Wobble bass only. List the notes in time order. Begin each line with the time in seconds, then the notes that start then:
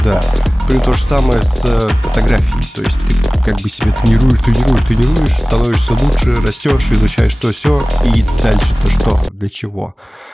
0.12 E1
0.70 E1
1.32 E1
2.04 E1
3.24 E1
3.82 G1
4.54 E1
5.16 E1
5.88 E1
7.80 E1
8.38 E1
9.00 E1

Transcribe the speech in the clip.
Да. Примерно то же самое с э, фотографией. То есть ты как бы себя тренируешь, тренируешь, тренируешь, становишься лучше, растешь, изучаешь то все и дальше-то что, для чего.